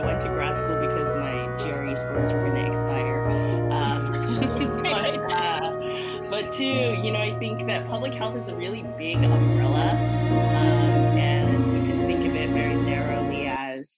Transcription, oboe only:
\new Staff \with { instrumentName = "Oboe" } { \time 4/4 \key ees \minor \tempo 4 = 54 ges''8. r16 dis''8 f''8 ges''8 ees''8 d''8 f''8 | ees''2.~ ees''8 r8 | \key bes \minor r1 | }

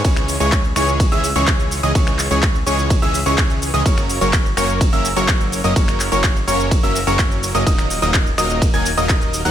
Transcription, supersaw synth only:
\new Staff \with { instrumentName = "Supersaw synth" } { \time 4/4 \key cis \dorian \tempo 4 = 126 <e gis cis' cis''>8. <e gis cis' gis' cis''>8 r16 <e gis cis' gis' cis''>8. <e gis cis' gis' e''>16 r16 <e gis cis' gis' cis''>4 <e gis cis' gis' dis''>16 | <e gis cis' gis' cis''>8. <e gis cis' gis' cis''>8 r16 <e gis cis' gis' cis''>8. <e gis cis' gis' e''>16 r16 <e gis cis' gis' cis''>4 <e gis cis' gis' dis''>16 | <fis ais cis' ais' cis''>8. <fis ais cis' ais' cis''>8 r16 <fis ais cis' ais' cis''>8. <fis ais cis' ais' e''>16 r16 <fis ais cis' ais' cis''>4 <fis ais cis' ais' dis''>16 | <ais ais' cis''>8. <fis ais cis' ais' cis''>8 r16 <fis ais cis' ais' cis''>8. <fis ais cis' ais' e''>16 r16 <fis ais cis' ais' cis''>4 <fis ais cis' ais' dis''>16 |
<ais ais' dis''>8. <fis ais dis' ais' dis''>8 r16 <fis ais dis' ais' dis''>8. <fis ais dis' ais' gis''>16 r16 <fis ais dis' ais' dis''>4 <fis ais dis' ais' fis''>16 | }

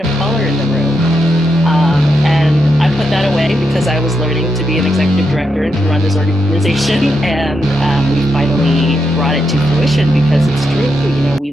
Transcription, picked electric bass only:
\new Staff \with { instrumentName = "Picked electric bass" } { \clef bass \time 4/4 \key cis \phrygian \tempo 4 = 63 cis,,4 e,,4 d,,4 cis,,4 | b,,4 fis,,8 cis,,8 g,,4 cis,,8 cis,,8 | cis,,4 e,,4 d,,4 cis,,4 | }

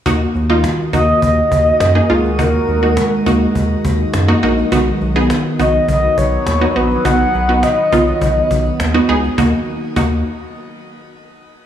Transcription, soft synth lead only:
\new Staff \with { instrumentName = "Soft synth lead" } { \time 4/4 \key ees \minor \tempo 4 = 103 r4. ees''8 ees''4. aes'8 | bes'4. r2 r8 | r4. dis''8 dis''8 des''4 b'8 | fis''4 dis''2 r4 |
r1 | }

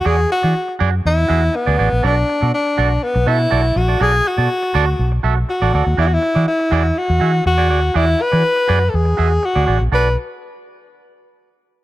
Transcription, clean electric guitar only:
\new Staff \with { instrumentName = "Clean electric guitar" } { \time 4/4 \key b \dorian \tempo 4 = 122 <fis' gis' d''>16 r8 <fis' gis' d''>16 r8 <fis' gis' d''>16 r8. <fis' gis' e''>16 r8 <fis' gis' d''>16 <fis' gis' d''>16 r16 | <fis' a' d''>16 r8 <fis' a' d''>16 r8 <fis' a' d''>16 r8. <fis' a' e''>16 r16 <fis' a' d''>16 r8 <fis' a' d''>16 | <fis' a' d''>16 r8 <fis' a' d''>16 r8 <fis' a' d''>16 r8. <fis' a' e''>16 r8 <fis' a' d''>16 <fis' a' d''>16 r16 | <fis' gis' d''>16 r8 <fis' gis' d''>16 r8 <fis' gis' d''>16 r8. <fis' gis' e''>16 r8 <fis' gis' d''>16 <fis' gis' d''>16 r16 |
<fis' gis' d''>16 r8 <fis' gis' d''>16 r8 <fis' gis' d''>16 r8. <fis' gis' e''>16 r8 <fis' gis' d''>16 <fis' gis' d''>16 r16 | <fis' a' d''>16 r2. r8. | }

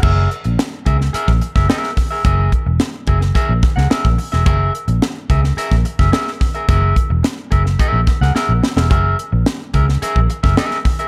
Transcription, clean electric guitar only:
\new Staff \with { instrumentName = "Clean electric guitar" } { \time 4/4 \key fis \mixolydian \tempo 4 = 108 <gis' ais' e''>8 r4 <gis' ais' e''>16 r16 <gis' ais' e''>16 r8 <gis' ais' e''>16 <gis' ais' e''>16 r8 <gis' ais' e''>16 | <gis' ais' e''>8 r4 <gis' ais' e''>16 r16 <gis' ais' e''>16 r8 <gis' ais' fis''>16 <gis' ais' e''>16 r8 <gis' ais' e''>16 | <gis' ais' e''>8 r4 <gis' ais' e''>16 r16 <gis' ais' e''>16 r8 <gis' ais' e''>16 <gis' ais' e''>16 r8 <gis' ais' e''>16 | <gis' ais' e''>8 r4 <gis' ais' e''>16 r16 <gis' ais' e''>16 r8 <gis' ais' fis''>16 <gis' ais' e''>16 r8 <gis' ais' e''>16 |
<gis' ais' e''>8 r4 <gis' ais' e''>16 r16 <gis' ais' e''>16 r8 <gis' ais' e''>16 <gis' ais' e''>16 r8 <gis' ais' e''>16 | }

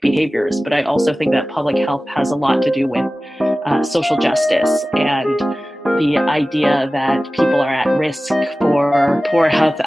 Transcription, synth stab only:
\new Staff \with { instrumentName = "Synth stab" } { \time 4/4 \key f \minor \tempo 4 = 98 <aes c' f' aes'>16 r8 <aes c' f' aes'>16 r8 <aes c' f' aes'>16 r16 <aes c' f' aes'>16 r8 <aes c' f' aes'>16 r8 <aes c' f' aes'>16 r16 | <g c' e' g'>16 r8 <g c' e' g'>16 r8 <g c' e' g'>16 r16 <bes ees' f' g'>16 r8 <bes ees' f' g'>16 r8 <bes ees' f' g'>16 r16 | <aes c' f' aes'>16 r8 <aes c' f' aes'>16 r8 <aes c' f' aes'>16 r16 <aes c' f' aes'>16 r8 <aes c' f' aes'>16 r8 <aes c' f' aes'>16 r16 | <g c' e' g'>16 r8 <g c' e' g'>16 r8 <g c' e' g'>16 r16 <g bes ees' f'>16 r8 <g bes ees' f'>16 r8 <g bes ees' f'>16 r16 | }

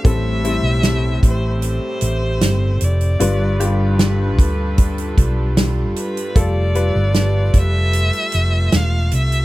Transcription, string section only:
\new Staff \with { instrumentName = "String section" } { \time 4/4 \key a \minor \tempo 4 = 76 << { <a c' g'>1 | <d' a' b'>1 | a1 | } \\ { r1 | <g f'>1~ | <g f'>1 | } >> }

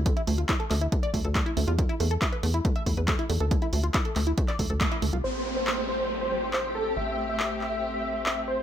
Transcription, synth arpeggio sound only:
\new Staff \with { instrumentName = "Synth arpeggio sound" } { \time 4/4 \key a \minor \tempo 4 = 139 a16 e'16 a16 f'16 e'16 a'16 a16 e'16 a16 d''16 a16 a'16 a16 e'16 a16 f'16 | a16 e'16 a16 a'16 e'16 b'16 a16 e'16 a16 e''16 a16 b'16 a16 e'16 a16 a'16 | a16 e'16 a16 f'16 e'16 a'16 a16 e'16 a16 d''16 a16 a'16 a16 e'16 a16 f'16 | r1 |
r1 | }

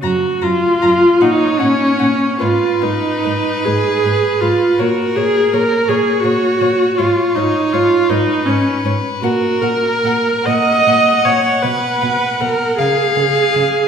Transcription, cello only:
\new Staff \with { instrumentName = "Cello" } { \clef bass \time 6/8 \key fis \major \tempo 4. = 52 fis,8 fis,8 fis,8 ais,8 ais,8 ais,8 | gis,8 gis,8 gis,8 gis,8 gis,8 gis,8 | ais,8 ais,8 ais,8 ais,8 ais,8 ais,8 | gis,8 gis,8 gis,8 gis,8 gis,8 gis,8 |
ais,8 ais,8 ais,8 ais,8 ais,8 ais,8 | b,8 b,8 b,8 cis8 cis8 cis8 | }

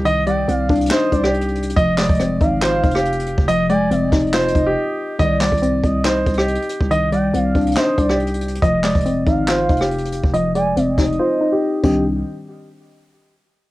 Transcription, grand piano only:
\new Staff \with { instrumentName = "Grand piano" } { \time 4/4 \key c \minor \tempo 4 = 140 ees''8 d''4. c''8. g'4~ g'16 | ees''8 d''4. c''8. g'4~ g'16 | ees''8 d''4. c''8. g'4~ g'16 | ees''8 d''4. c''8. g'4~ g'16 |
ees''8 d''4. c''8. g'4~ g'16 | ees''8 d''4. c''8. g'4~ g'16 | ees''8 d''4. c''8. g'8. g'8 | r1 | }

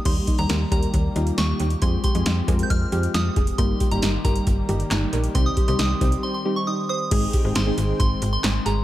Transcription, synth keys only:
\new Staff \with { instrumentName = "Synth keys" } { \time 4/4 \key ees \mixolydian \tempo 4 = 136 <g bes ees' g'>8 r16 <g bes ees' g'>8 r16 <g bes ees' bes'>8. r16 <g bes ees' f'>4 r8 | <aes c' f' aes'>8 r16 <aes c' f' aes'>8 r16 <aes c' f' bes'>8. r16 <aes c' f' g'>4 r8 | <g bes ees' g'>8 r16 <g bes ees' g'>8 r16 <g bes ees' g'>8. r16 <g bes ees' g'>4 r8 | <g c' ees' g'>8 r16 <g c' ees' g'>8 r16 <g c' ees' g'>8. r16 <g c' ees' g'>4 r8 |
<aes c' ees' aes'>8 r16 <aes c' ees' aes'>16 r16 <aes c' ees' aes'>4. r4 r16 | }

